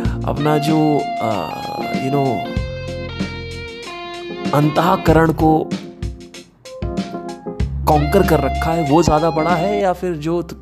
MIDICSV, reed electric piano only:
0, 0, Header, 1, 2, 480
1, 0, Start_track
1, 0, Key_signature, -4, "minor"
1, 0, Tempo, 629261
1, 41, Time_signature, 4, 2, 24, 8
1, 7482, End_track
2, 0, Start_track
2, 0, Title_t, "Reed electric piano"
2, 0, Program_c, 0, 4
2, 0, Note_on_c, 0, 53, 77
2, 0, Note_on_c, 0, 58, 84
2, 0, Note_on_c, 0, 61, 75
2, 0, Note_on_c, 0, 65, 97
2, 211, Note_off_c, 0, 53, 0
2, 213, Note_off_c, 0, 58, 0
2, 213, Note_off_c, 0, 61, 0
2, 215, Note_off_c, 0, 65, 0
2, 277, Note_on_c, 0, 53, 69
2, 277, Note_on_c, 0, 58, 67
2, 283, Note_on_c, 0, 61, 61
2, 286, Note_on_c, 0, 65, 79
2, 1040, Note_off_c, 0, 53, 0
2, 1040, Note_off_c, 0, 58, 0
2, 1043, Note_off_c, 0, 61, 0
2, 1044, Note_off_c, 0, 65, 0
2, 1357, Note_on_c, 0, 53, 75
2, 1358, Note_on_c, 0, 58, 68
2, 1365, Note_on_c, 0, 61, 62
2, 1365, Note_on_c, 0, 65, 79
2, 1549, Note_off_c, 0, 53, 0
2, 1550, Note_off_c, 0, 58, 0
2, 1553, Note_off_c, 0, 61, 0
2, 1553, Note_off_c, 0, 65, 0
2, 1599, Note_on_c, 0, 53, 75
2, 1604, Note_on_c, 0, 58, 61
2, 1608, Note_on_c, 0, 61, 71
2, 1612, Note_on_c, 0, 65, 84
2, 1791, Note_off_c, 0, 53, 0
2, 1793, Note_off_c, 0, 58, 0
2, 1795, Note_off_c, 0, 61, 0
2, 1797, Note_off_c, 0, 65, 0
2, 1841, Note_on_c, 0, 53, 71
2, 1846, Note_on_c, 0, 61, 69
2, 1847, Note_on_c, 0, 58, 63
2, 1853, Note_on_c, 0, 65, 79
2, 1957, Note_off_c, 0, 53, 0
2, 1960, Note_off_c, 0, 58, 0
2, 1960, Note_off_c, 0, 61, 0
2, 1963, Note_off_c, 0, 65, 0
2, 2192, Note_on_c, 0, 53, 69
2, 2196, Note_on_c, 0, 56, 63
2, 2199, Note_on_c, 0, 60, 66
2, 2199, Note_on_c, 0, 65, 73
2, 2958, Note_off_c, 0, 53, 0
2, 2959, Note_off_c, 0, 56, 0
2, 2961, Note_off_c, 0, 60, 0
2, 2961, Note_off_c, 0, 65, 0
2, 3274, Note_on_c, 0, 53, 74
2, 3280, Note_on_c, 0, 56, 71
2, 3281, Note_on_c, 0, 60, 68
2, 3285, Note_on_c, 0, 68, 85
2, 3468, Note_off_c, 0, 53, 0
2, 3471, Note_off_c, 0, 56, 0
2, 3471, Note_off_c, 0, 60, 0
2, 3473, Note_off_c, 0, 68, 0
2, 3529, Note_on_c, 0, 53, 85
2, 3529, Note_on_c, 0, 56, 82
2, 3532, Note_on_c, 0, 60, 80
2, 3536, Note_on_c, 0, 63, 99
2, 3715, Note_off_c, 0, 53, 0
2, 3716, Note_off_c, 0, 56, 0
2, 3717, Note_off_c, 0, 60, 0
2, 3719, Note_off_c, 0, 63, 0
2, 3761, Note_on_c, 0, 53, 87
2, 3763, Note_on_c, 0, 56, 73
2, 3763, Note_on_c, 0, 60, 72
2, 3769, Note_on_c, 0, 65, 88
2, 4047, Note_off_c, 0, 53, 0
2, 4048, Note_off_c, 0, 56, 0
2, 4048, Note_off_c, 0, 60, 0
2, 4051, Note_off_c, 0, 65, 0
2, 4111, Note_on_c, 0, 53, 82
2, 4117, Note_on_c, 0, 56, 72
2, 4121, Note_on_c, 0, 60, 82
2, 4123, Note_on_c, 0, 65, 93
2, 4877, Note_off_c, 0, 53, 0
2, 4880, Note_off_c, 0, 56, 0
2, 4882, Note_off_c, 0, 60, 0
2, 4883, Note_off_c, 0, 65, 0
2, 5073, Note_on_c, 0, 72, 64
2, 5196, Note_off_c, 0, 72, 0
2, 5199, Note_on_c, 0, 53, 83
2, 5201, Note_on_c, 0, 56, 73
2, 5206, Note_on_c, 0, 60, 77
2, 5207, Note_on_c, 0, 75, 66
2, 5210, Note_on_c, 0, 65, 97
2, 5312, Note_off_c, 0, 75, 0
2, 5319, Note_on_c, 0, 77, 72
2, 5391, Note_off_c, 0, 53, 0
2, 5392, Note_off_c, 0, 56, 0
2, 5394, Note_off_c, 0, 60, 0
2, 5396, Note_off_c, 0, 65, 0
2, 5440, Note_on_c, 0, 56, 74
2, 5441, Note_on_c, 0, 53, 88
2, 5447, Note_on_c, 0, 60, 78
2, 5449, Note_on_c, 0, 65, 96
2, 5544, Note_off_c, 0, 77, 0
2, 5556, Note_on_c, 0, 80, 70
2, 5631, Note_off_c, 0, 56, 0
2, 5632, Note_off_c, 0, 53, 0
2, 5634, Note_off_c, 0, 60, 0
2, 5636, Note_off_c, 0, 65, 0
2, 5690, Note_on_c, 0, 53, 84
2, 5693, Note_on_c, 0, 56, 71
2, 5697, Note_on_c, 0, 60, 79
2, 5699, Note_on_c, 0, 68, 93
2, 5782, Note_off_c, 0, 80, 0
2, 5802, Note_off_c, 0, 53, 0
2, 5804, Note_off_c, 0, 56, 0
2, 5806, Note_off_c, 0, 60, 0
2, 5807, Note_off_c, 0, 68, 0
2, 6037, Note_on_c, 0, 53, 68
2, 6041, Note_on_c, 0, 56, 63
2, 6046, Note_on_c, 0, 60, 63
2, 6049, Note_on_c, 0, 63, 74
2, 6801, Note_off_c, 0, 53, 0
2, 6802, Note_off_c, 0, 56, 0
2, 6805, Note_off_c, 0, 60, 0
2, 6807, Note_off_c, 0, 63, 0
2, 7123, Note_on_c, 0, 53, 71
2, 7126, Note_on_c, 0, 56, 67
2, 7130, Note_on_c, 0, 63, 85
2, 7131, Note_on_c, 0, 60, 64
2, 7313, Note_off_c, 0, 53, 0
2, 7314, Note_off_c, 0, 56, 0
2, 7317, Note_off_c, 0, 60, 0
2, 7317, Note_off_c, 0, 63, 0
2, 7357, Note_on_c, 0, 53, 80
2, 7365, Note_on_c, 0, 56, 74
2, 7365, Note_on_c, 0, 60, 72
2, 7371, Note_on_c, 0, 63, 82
2, 7482, Note_off_c, 0, 53, 0
2, 7482, Note_off_c, 0, 56, 0
2, 7482, Note_off_c, 0, 60, 0
2, 7482, Note_off_c, 0, 63, 0
2, 7482, End_track
0, 0, End_of_file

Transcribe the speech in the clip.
अपना जो यू नो अंतकरण को कॉन्कर कर रखा है, वो ज़्यादा बड़ा है या फिर जो